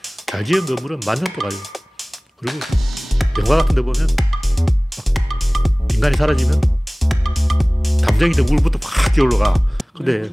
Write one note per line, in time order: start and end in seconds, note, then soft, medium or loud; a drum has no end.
0.04 open hi-hat loud
0.18 closed hi-hat medium
0.28 finger snap loud
0.28 kick loud
0.28 closed hi-hat medium
0.53 open hi-hat loud
0.53 high woodblock medium
0.67 closed hi-hat medium
0.77 kick loud
0.77 closed hi-hat medium
1.02 open hi-hat loud
1.16 closed hi-hat medium
1.26 finger snap loud
1.26 kick loud
1.26 closed hi-hat medium
1.40 high woodblock medium
1.51 open hi-hat loud
1.65 closed hi-hat medium
1.75 kick loud
1.75 closed hi-hat medium
1.99 open hi-hat loud
2.13 closed hi-hat medium
2.48 snare medium
2.62 snare medium
2.72 2.83 E1 loud
2.72 kick loud
2.72 closed hi-hat medium
2.72 crash loud
2.97 open hi-hat loud
3.11 3.41 E1 loud
3.11 closed hi-hat medium
3.21 finger snap loud
3.21 kick loud
3.21 closed hi-hat medium
3.35 high woodblock medium
3.46 3.56 E1 loud
3.46 open hi-hat loud
3.60 4.15 E1 medium
3.60 closed hi-hat medium
3.60 high woodblock medium
3.70 kick loud
3.70 closed hi-hat medium
3.94 open hi-hat loud
4.09 closed hi-hat medium
4.18 finger snap loud
4.18 kick loud
4.18 closed hi-hat medium
4.33 high woodblock medium
4.43 4.54 E1 medium
4.43 open hi-hat loud
4.57 4.65 E2 medium
4.57 closed hi-hat medium
4.68 kick loud
4.68 closed hi-hat medium
4.92 open hi-hat loud
5.06 5.37 E1 loud
5.06 closed hi-hat medium
5.16 finger snap loud
5.16 kick loud
5.16 closed hi-hat medium
5.31 high woodblock medium
5.41 5.51 E1 loud
5.41 open hi-hat loud
5.55 5.72 E1 medium
5.55 closed hi-hat medium
5.55 high woodblock medium
5.65 kick loud
5.65 closed hi-hat medium
5.79 5.87 B1 medium
5.90 kick medium
5.90 open hi-hat loud
6.04 6.21 E1 loud
6.04 closed hi-hat medium
6.14 finger snap loud
6.14 kick loud
6.14 closed hi-hat medium
6.28 6.59 D2 loud
6.28 high woodblock medium
6.38 open hi-hat loud
6.53 closed hi-hat medium
6.63 6.73 D2 loud
6.63 kick loud
6.63 closed hi-hat medium
6.87 open hi-hat loud
7.01 7.32 D2 loud
7.01 closed hi-hat medium
7.11 finger snap loud
7.11 kick loud
7.11 closed hi-hat medium
7.26 high woodblock medium
7.36 7.46 D2 loud
7.36 open hi-hat loud
7.50 8.05 D2 medium
7.50 closed hi-hat medium
7.50 high woodblock medium
7.60 kick loud
7.60 closed hi-hat medium
7.85 open hi-hat loud
7.99 closed hi-hat medium
8.08 finger snap loud
8.08 kick loud
8.08 closed hi-hat medium
8.23 high woodblock medium
8.33 8.44 D2 medium
8.33 open hi-hat loud
8.48 8.55 D1 medium
8.48 closed hi-hat medium
8.58 kick loud
8.58 closed hi-hat medium
8.82 open hi-hat loud
8.96 9.27 G1 loud
8.96 closed hi-hat medium
9.06 finger snap loud
9.06 kick loud
9.06 closed hi-hat medium
9.21 high woodblock medium
9.31 9.42 G1 loud
9.31 open hi-hat loud
9.45 9.55 G1 medium
9.45 closed hi-hat medium
9.45 high woodblock medium
9.55 9.74 D1 loud
9.55 kick loud
9.55 closed hi-hat medium